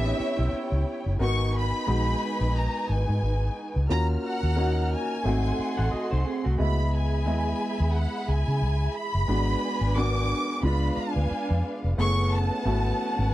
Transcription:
Already playing: fingered electric bass A1, grand piano B3 C#4 E4 G4, string section E4 C#5 G5, violin section E5
0.04 clean electric guitar D#4 B4
0.19 clean electric guitar E4 C#5, muted fingered electric bass stroke
0.39 fingered electric bass B1, clean electric guitar G4 E5
0.72 fingered electric bass C#2
1.06 fingered electric bass F#1
1.19 fingered electric bass G#1, grand piano B3 D#4 F#4 A#4, string section D#4 B4 G#5, violin section C#6
1.56 violin section B5
1.87 fingered electric bass A#1, grand piano G#3 B3 D#4 F#4
2.41 fingered electric bass A#1
2.56 violin section A#5
2.89 fingered electric bass G#1, violin section G#5
3.09 fingered electric bass G#2
3.22 fingered electric bass G#1
3.76 fingered electric bass C#2
3.89 fingered electric bass D#2, grand piano A#3 C#4 F4 F#4, string section F#4 A#5 F6, violin section A#5
4.25 violin section F#5
4.43 fingered electric bass D#2
4.56 grand piano A#3 C#4 D#4 F#4
4.92 violin section G#5
5.24 fingered electric bass G#1, grand piano A3 C4 D#4 F#4, string section A4 F#5 C6
5.59 muted fingered electric bass stroke
5.77 fingered electric bass A1, clean electric guitar A4 F#5
5.92 clean electric guitar F#4 D#5, muted fingered electric bass stroke
6.11 fingered electric bass C2, clean electric guitar D#4 C5
6.26 clean electric guitar C4 G#4
6.44 fingered electric bass C2, clean electric guitar A3 F#4
6.58 fingered electric bass C#2, grand piano G#3 B3 E4 D#5, string section G#4 E5 B5, violin section B5
6.95 violin section G#5
7.26 fingered electric bass D#2, grand piano G#3 B3 E4 D#5
7.80 fingered electric bass D#2
7.95 violin section F#5
8.28 fingered electric bass C#2, violin section G#5
8.48 fingered electric bass C#3
8.62 fingered electric bass C#2
8.95 violin section B5
9.15 fingered electric bass F#1
9.28 fingered electric bass G#1, grand piano G#3 B3 D4 F#4, string section D4 B4 G#5
9.81 fingered electric bass G#1
9.95 grand piano B3 D4 F#4 A#4, violin section D6
10.62 fingered electric bass C#2, grand piano G#3 B3 D4 F4, string section D4 B4 F5, violin section B5
10.97 violin section G#5, muted fingered electric bass stroke
11.16 fingered electric bass D2
11.31 muted fingered electric bass stroke
11.50 fingered electric bass F2
11.84 fingered electric bass F1
11.97 fingered electric bass F#1, grand piano A3 B3 E4 G#4, string section C#4 B4 F#5, violin section C#6
12.32 violin section A5
12.65 fingered electric bass G#1, grand piano A3 B3 E4 F#4
13.19 fingered electric bass G#1

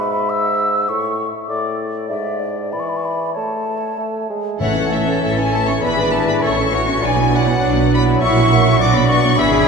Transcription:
Already playing: bassoon G#2, clarinet E5, flute B5
0.30 flute E6
0.89 bassoon A2, flute C#6
1.47 bassoon A2, clarinet D5, flute D6
2.08 bassoon G#2, clarinet D5, flute E5
2.40 flute D5
2.72 bassoon E3, clarinet D5, flute B5
2.80 flute C#6
2.89 flute B5
2.97 flute C#6
3.05 flute B5
3.34 bassoon A3, clarinet C#5, flute A5
3.98 bassoon A3
4.30 bassoon G#3
4.58 double bass section A1, timpani A2, french horn section E3 C#4, bassoon E3, viola section A3 E4, cello section A4, clarinet C#5, violin section C#5 E5 F#5, flute F#5
4.75 viola section C#4, violin section A4 C#5
4.91 viola section A3 E4, violin section C#5 E5, flute E5
5.06 viola section C#4, violin section A4 C#5
5.22 double bass section A1, viola section A3 E4, violin section C#5 E5
5.37 viola section C#4, violin section A4 C#5 G#5, flute G#5
5.52 viola section A3 E4, violin section C#5 E5 A5, flute A5
5.67 viola section C#4, violin section A4 C#5 C#6, flute C#6
5.82 double bass section G#1, viola section B3 E4, french horn section D4, violin section G#4 E5 B5, cello section B4, clarinet D5, flute B5
5.98 viola section D4 G#4, violin section B4 D5
6.12 viola section B3 E4, violin section G#4 E5 A5, flute A5
6.28 viola section D4 G#4, violin section B4 D5 B5, flute B5
6.42 double bass section A1, viola section A3 E4, french horn section C#4, cello section A4, clarinet C#5, violin section C#5 C#6, flute C#6
6.58 viola section C#4, violin section A4 E5
6.72 viola section A3 E4, cello section F#4, violin section C#5
6.88 viola section C#4, violin section A4 E5
7.01 double bass section B1, viola section F#3 D4, bassoon F#3, french horn section F#3, cello section E4, violin section B4 D5 G#5, clarinet D5, flute G#5
7.06 french horn section D4
7.16 viola section B3, violin section F#4 B4
7.30 viola section F#3 D4, violin section B4 D5, flute F#5
7.35 violin section F#5
7.46 viola section B3, violin section F#4 B4
7.61 double bass section B1, viola section F#3 D4, cello section D4, violin section B4 D5
7.76 viola section B3, violin section F#4 B4
7.91 viola section F#3 D4, cello section E4, violin section B4 D5 B5, flute B5
8.06 viola section B3, violin section F#4 B4
8.21 double bass section A#1, viola section A#3 E4, french horn section E4, violin section A#4 F#5 C#6, clarinet E5, flute C#6
8.37 viola section C#4 F#4, violin section F#4 E5
8.52 viola section A#3 E4, violin section A#4 F#5
8.66 viola section C#4 F#4, violin section F#4 E5
8.79 double bass section B1, viola section F#3 D4, french horn section D4, cello section F#4, violin section B4 F#5 D6, clarinet D5, flute D6
8.94 viola section B3, violin section F#4 D5 B5, flute B5
9.07 viola section D4, violin section B4 F#5 C#6, flute C#6
9.11 viola section F#3
9.23 viola section B3, violin section F#4 D5
9.37 double bass section G#1, bassoon E3, french horn section E3, viola section B3 E4, violin section G#4 E5 B5, cello section G#4, clarinet E5, flute B5
9.52 viola section D4 G#4, violin section B4 D5

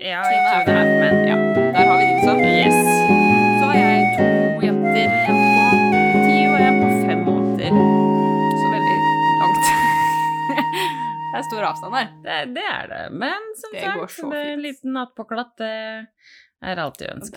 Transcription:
0.22 flute F#5
0.66 nylon-string guitar D#3 G#3 C#4 F#4, flute D#5
1.11 nylon-string guitar G#3 C#4 F#4
1.30 flute E5
1.55 nylon-string guitar C3 A#3 E4 G4
1.73 flute F#5
1.78 nylon-string guitar A#3 E4 G4
2.18 nylon-string guitar B3 D#4, flute G5
2.22 nylon-string guitar G#4
2.39 nylon-string guitar F3, flute F5
2.63 nylon-string guitar B3 D#4 G#4, flute G#5
2.84 flute G#5
3.08 nylon-string guitar G#3 D4 F#4
3.29 nylon-string guitar A#2
3.74 nylon-string guitar G#3 D4 F#4, flute F#5
4.18 nylon-string guitar D#3 G#3 C#4 F#4, flute D#5
4.62 nylon-string guitar G#3 C#4 F#4
4.83 flute F5
5.06 nylon-string guitar A#2
5.25 nylon-string guitar G#3 C#4 F#4, flute G#5
5.71 nylon-string guitar G#3 C#4 F#4
5.92 nylon-string guitar D#3, flute F#5
6.14 nylon-string guitar G#3 C#4 F#4
6.58 nylon-string guitar G#3 C#4 F#4
6.81 nylon-string guitar A#2
7.26 nylon-string guitar G#3 C#4 F#4
7.64 nylon-string guitar D#3
7.70 nylon-string guitar G#3, flute A#5
7.75 nylon-string guitar C#4
7.79 nylon-string guitar F#4

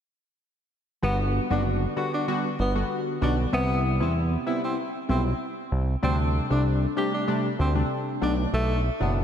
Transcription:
1.02 analog synth bass G1, synth keys D3 G3 B3 F#4, tenor saxophone B3
1.50 analog synth bass F#1, synth keys D3 G3 B3 F#4, tenor saxophone D4
1.96 synth keys D3 G3 B3 F#4, tenor saxophone F#4
2.14 tenor saxophone D4
2.28 synth keys D3 G3 B3 F#4
2.59 analog synth bass G1, tenor saxophone B3
2.75 synth keys D3 G3 B3 F#4
3.21 analog synth bass B1, synth keys D3 G3 B3 F#4, tenor saxophone D4
3.52 analog synth bass C2, synth keys C3 G3 B3 E4, tenor saxophone B3
4.00 analog synth bass E2, synth keys C3 G3 B3 E4, tenor saxophone C4
4.46 synth keys C3 G3 B3 E4, tenor saxophone E4
4.64 tenor saxophone C4
5.09 analog synth bass B1, synth keys C3 G3 B3 E4, tenor saxophone C4
5.72 analog synth bass C2
6.02 analog synth bass D2, synth keys C3 G3 A3 D4, tenor saxophone C4
6.50 analog synth bass C2, synth keys C3 G3 A3 D4, tenor saxophone D4
6.96 synth keys C3 G3 A3 D4, tenor saxophone G4
7.14 tenor saxophone D4
7.27 synth keys C3 G3 A3 D4
7.59 analog synth bass D2, tenor saxophone C4
7.75 synth keys C3 G3 A3 D4
8.21 analog synth bass B1, synth keys B2 F#3 A3 D4, tenor saxophone D4
8.53 analog synth bass B1, tenor saxophone A3
9.00 analog synth bass F#1, synth keys B2 F#3 A3 D4, tenor saxophone B3

